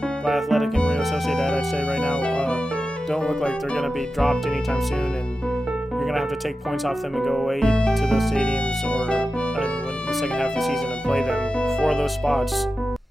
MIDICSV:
0, 0, Header, 1, 4, 480
1, 0, Start_track
1, 0, Tempo, 490597
1, 745, Time_signature, 7, 2, 24, 8
1, 12684, End_track
2, 0, Start_track
2, 0, Title_t, "Violin"
2, 0, Program_c, 0, 40
2, 0, Note_on_c, 0, 78, 106
2, 237, Note_off_c, 0, 78, 0
2, 734, Note_on_c, 0, 78, 80
2, 962, Note_off_c, 0, 78, 0
2, 974, Note_on_c, 0, 79, 84
2, 1461, Note_on_c, 0, 78, 92
2, 1476, Note_off_c, 0, 79, 0
2, 2192, Note_on_c, 0, 76, 79
2, 2207, Note_off_c, 0, 78, 0
2, 2416, Note_off_c, 0, 76, 0
2, 2422, Note_on_c, 0, 74, 71
2, 2666, Note_on_c, 0, 73, 76
2, 2681, Note_off_c, 0, 74, 0
2, 2900, Note_on_c, 0, 71, 75
2, 2915, Note_off_c, 0, 73, 0
2, 3124, Note_off_c, 0, 71, 0
2, 3130, Note_on_c, 0, 71, 71
2, 3359, Note_off_c, 0, 71, 0
2, 3373, Note_on_c, 0, 73, 71
2, 3483, Note_off_c, 0, 73, 0
2, 3610, Note_on_c, 0, 74, 69
2, 3720, Note_off_c, 0, 74, 0
2, 3873, Note_on_c, 0, 71, 75
2, 4017, Note_off_c, 0, 71, 0
2, 4017, Note_on_c, 0, 71, 47
2, 4107, Note_on_c, 0, 69, 69
2, 4122, Note_off_c, 0, 71, 0
2, 5544, Note_off_c, 0, 69, 0
2, 7464, Note_on_c, 0, 76, 85
2, 7700, Note_on_c, 0, 79, 89
2, 7714, Note_off_c, 0, 76, 0
2, 8180, Note_off_c, 0, 79, 0
2, 8188, Note_on_c, 0, 78, 95
2, 8864, Note_off_c, 0, 78, 0
2, 8911, Note_on_c, 0, 76, 79
2, 9016, Note_off_c, 0, 76, 0
2, 9157, Note_on_c, 0, 74, 73
2, 9372, Note_off_c, 0, 74, 0
2, 9400, Note_on_c, 0, 73, 74
2, 9613, Note_off_c, 0, 73, 0
2, 9641, Note_on_c, 0, 74, 89
2, 10115, Note_on_c, 0, 76, 78
2, 10130, Note_off_c, 0, 74, 0
2, 10335, Note_on_c, 0, 79, 84
2, 10350, Note_off_c, 0, 76, 0
2, 10583, Note_on_c, 0, 78, 85
2, 10598, Note_off_c, 0, 79, 0
2, 10821, Note_off_c, 0, 78, 0
2, 10839, Note_on_c, 0, 76, 77
2, 12232, Note_off_c, 0, 76, 0
2, 12684, End_track
3, 0, Start_track
3, 0, Title_t, "Grand piano"
3, 0, Program_c, 1, 0
3, 24, Note_on_c, 1, 61, 66
3, 165, Note_off_c, 1, 61, 0
3, 263, Note_on_c, 1, 69, 76
3, 405, Note_off_c, 1, 69, 0
3, 496, Note_on_c, 1, 57, 72
3, 639, Note_off_c, 1, 57, 0
3, 736, Note_on_c, 1, 59, 71
3, 879, Note_off_c, 1, 59, 0
3, 969, Note_on_c, 1, 69, 60
3, 1114, Note_off_c, 1, 69, 0
3, 1214, Note_on_c, 1, 59, 62
3, 1358, Note_off_c, 1, 59, 0
3, 1452, Note_on_c, 1, 67, 57
3, 1737, Note_off_c, 1, 67, 0
3, 1928, Note_on_c, 1, 59, 64
3, 2073, Note_off_c, 1, 59, 0
3, 2171, Note_on_c, 1, 67, 66
3, 2315, Note_off_c, 1, 67, 0
3, 2414, Note_on_c, 1, 59, 64
3, 2557, Note_off_c, 1, 59, 0
3, 2652, Note_on_c, 1, 69, 65
3, 2937, Note_off_c, 1, 69, 0
3, 3139, Note_on_c, 1, 62, 59
3, 3281, Note_off_c, 1, 62, 0
3, 3378, Note_on_c, 1, 67, 58
3, 3520, Note_off_c, 1, 67, 0
3, 3619, Note_on_c, 1, 59, 66
3, 3902, Note_off_c, 1, 59, 0
3, 4098, Note_on_c, 1, 59, 79
3, 4240, Note_off_c, 1, 59, 0
3, 4339, Note_on_c, 1, 69, 64
3, 4481, Note_off_c, 1, 69, 0
3, 4575, Note_on_c, 1, 59, 66
3, 4718, Note_off_c, 1, 59, 0
3, 4817, Note_on_c, 1, 66, 63
3, 5100, Note_off_c, 1, 66, 0
3, 5305, Note_on_c, 1, 59, 65
3, 5445, Note_off_c, 1, 59, 0
3, 5549, Note_on_c, 1, 69, 70
3, 5687, Note_off_c, 1, 69, 0
3, 5785, Note_on_c, 1, 59, 67
3, 5925, Note_off_c, 1, 59, 0
3, 6024, Note_on_c, 1, 69, 71
3, 6305, Note_off_c, 1, 69, 0
3, 6506, Note_on_c, 1, 62, 65
3, 6645, Note_off_c, 1, 62, 0
3, 6737, Note_on_c, 1, 66, 61
3, 6879, Note_off_c, 1, 66, 0
3, 6980, Note_on_c, 1, 59, 73
3, 7262, Note_off_c, 1, 59, 0
3, 7453, Note_on_c, 1, 57, 77
3, 7596, Note_off_c, 1, 57, 0
3, 7698, Note_on_c, 1, 67, 67
3, 7840, Note_off_c, 1, 67, 0
3, 7936, Note_on_c, 1, 57, 69
3, 8078, Note_off_c, 1, 57, 0
3, 8172, Note_on_c, 1, 67, 68
3, 8456, Note_off_c, 1, 67, 0
3, 8651, Note_on_c, 1, 59, 63
3, 8794, Note_off_c, 1, 59, 0
3, 8887, Note_on_c, 1, 67, 71
3, 9032, Note_off_c, 1, 67, 0
3, 9132, Note_on_c, 1, 59, 64
3, 9275, Note_off_c, 1, 59, 0
3, 9368, Note_on_c, 1, 69, 73
3, 9654, Note_off_c, 1, 69, 0
3, 9853, Note_on_c, 1, 62, 66
3, 9996, Note_off_c, 1, 62, 0
3, 10086, Note_on_c, 1, 67, 64
3, 10231, Note_off_c, 1, 67, 0
3, 10330, Note_on_c, 1, 59, 69
3, 10615, Note_off_c, 1, 59, 0
3, 10806, Note_on_c, 1, 59, 77
3, 10952, Note_off_c, 1, 59, 0
3, 11052, Note_on_c, 1, 69, 67
3, 11196, Note_off_c, 1, 69, 0
3, 11294, Note_on_c, 1, 59, 69
3, 11437, Note_off_c, 1, 59, 0
3, 11529, Note_on_c, 1, 67, 63
3, 11815, Note_off_c, 1, 67, 0
3, 12003, Note_on_c, 1, 59, 66
3, 12150, Note_off_c, 1, 59, 0
3, 12248, Note_on_c, 1, 67, 65
3, 12393, Note_off_c, 1, 67, 0
3, 12496, Note_on_c, 1, 59, 61
3, 12639, Note_off_c, 1, 59, 0
3, 12684, End_track
4, 0, Start_track
4, 0, Title_t, "Upright bass"
4, 0, Program_c, 2, 32
4, 0, Note_on_c, 2, 38, 77
4, 712, Note_off_c, 2, 38, 0
4, 739, Note_on_c, 2, 40, 60
4, 4059, Note_off_c, 2, 40, 0
4, 4093, Note_on_c, 2, 35, 67
4, 7417, Note_off_c, 2, 35, 0
4, 7462, Note_on_c, 2, 33, 67
4, 10782, Note_off_c, 2, 33, 0
4, 10818, Note_on_c, 2, 31, 67
4, 12684, Note_off_c, 2, 31, 0
4, 12684, End_track
0, 0, End_of_file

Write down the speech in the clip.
by Athletic and Real Sociedad, I'd say right now, uh, don't look like they're going to be dropped anytime soon, and you're going to have to take points off them and go away to those stadiums or and when in the second half of the season and play them for those spots.